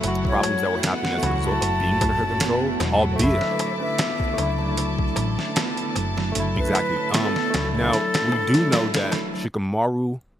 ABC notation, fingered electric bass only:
X:1
M:4/4
L:1/8
Q:1/4=76
K:Dlyd
V:1 name="Fingered electric bass" clef=bass
F,,, z2 C,, F,,,3 E,,, | F,,, z2 C,,2 A,,, z F,,, | F,,, z2 C,, z4 |]